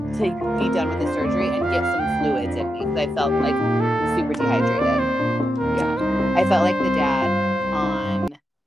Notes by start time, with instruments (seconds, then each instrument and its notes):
Already playing: grand piano D4
0.01 cello D2
0.22 grand piano F4
0.41 cello D2, grand piano F4, flugelhorn A#4
0.61 grand piano C4
0.81 cello F2
1.00 grand piano D4, flugelhorn C5
1.21 cello D2, grand piano C4, flugelhorn D5
1.40 grand piano C4
1.61 cello F2, grand piano F4, flugelhorn F5
1.81 flugelhorn F5
2.00 cello D2, flugelhorn G5
2.20 grand piano D4
2.41 cello F2
2.60 grand piano F4
2.80 cello D2, grand piano G4
3.19 cello D#2, flugelhorn G4, grand piano G4
3.40 grand piano C4
3.60 cello A#2, grand piano D#4
3.81 flugelhorn A4
4.00 cello D#2, grand piano D#4
4.20 grand piano D4
4.39 cello A#2, grand piano C4, flugelhorn A#4
4.60 grand piano A#3, flugelhorn C5
4.79 cello D#2, grand piano C4, flugelhorn D5
4.99 flugelhorn C5
5.19 cello A#2, grand piano D4
5.40 grand piano C4
5.58 cello D#2, flugelhorn A#4
5.80 grand piano D#4
5.98 cello C2, grand piano D#4, flugelhorn C5
6.19 grand piano C4
6.40 cello G2
6.61 grand piano D4
6.80 cello C2, grand piano C4
7.00 grand piano C4
7.21 cello G2, grand piano F4
7.62 cello C2
7.82 grand piano D#4
8.03 cello G2
8.22 grand piano F4